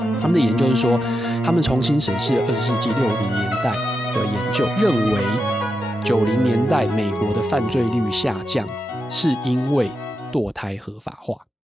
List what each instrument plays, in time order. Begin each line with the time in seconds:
0.00 cello A2, viola A3, violin A4 F5
0.13 viola C4, violin C5
0.21 viola A#3, violin A#4 F5
0.41 cello A#2, violin F5
0.62 violin F5
0.82 cello A#2, violin F5
1.03 violin F5
1.24 cello A#2, violin F5
1.43 violin F5
1.65 cello A#2, violin F5
1.86 violin F5
2.07 cello A#2, viola A#4, violin E5 A#5
2.18 violin F#5
2.27 viola G#4, violin E5 G#5
2.38 violin F#5
2.48 viola A#4, violin E5 A#5
2.58 violin F#5
2.68 viola C#5, violin E5 C#6
2.80 violin F#5
2.89 viola A#4, violin E5 A#5
3.00 violin F#5
3.09 viola C#5, violin E5 C#6
3.22 violin F#5
3.30 violin E5 F#6, viola F#5
3.41 violin F#5
3.51 viola E5, violin E5 E6
3.62 violin F#5
3.72 cello B2, viola D#5, violin D#5 D#6
3.84 violin F#5
3.94 violin D#5
4.04 violin F#5
4.13 viola C#5, violin D#5 C#6
4.24 violin F#5
4.34 viola B4, violin D#5 B5
4.45 violin F#5
4.55 viola D#5, violin D#5 D#6
4.66 violin F#5
4.76 viola D#5, violin D#5 D#6
4.87 violin F#5
4.97 violin D#5
5.07 violin F#5
5.18 viola B4, violin D#5 B5
5.29 violin F#5
5.39 cello G#2, viola C#5, violin G#5 C#6
5.50 violin E5
5.60 viola B4, violin G#5 B5
5.71 violin E5
5.81 viola A#4, violin G#5 A#5
5.93 violin E5
6.02 viola G#4, violin G#5
6.13 violin E5
6.24 viola B4, violin G#5 B5
6.35 violin E5
6.45 viola G#4, violin G#5
6.56 violin E5
6.66 viola F#4, violin F#5 G#5
6.77 violin E5
6.89 viola E4, violin E5 G#5
7.00 violin E5
7.11 cello F#2, viola G#4, violin G#5 C#6
7.22 violin A#5
7.34 violin C#6
7.46 violin A#5
7.57 viola F#4, violin F#5 C#6
7.67 violin A#5
7.79 violin C#6
7.90 violin A#5
8.01 violin C#6
8.12 violin A#5
8.24 violin C#6
8.35 violin A#5
8.44 violin C#5 C#6
8.56 violin A#5
8.66 violin E5 C#6
8.78 violin A#5
8.89 cello B2, viola D#4, violin F#4 F#5
9.00 violin G#5
9.10 viola D#4, violin F#4 A#5
9.22 violin G#5
9.32 cello B2, viola D#4, violin F#4
9.44 violin F#5
9.54 viola D#4, violin F#4 D#5
9.67 violin G#5
9.75 cello B2, viola D#4, violin F#4 F#5
9.96 viola D#4, violin F#4 E5
10.17 cello B2, viola D#4, violin F#4 F#5
10.30 violin D#5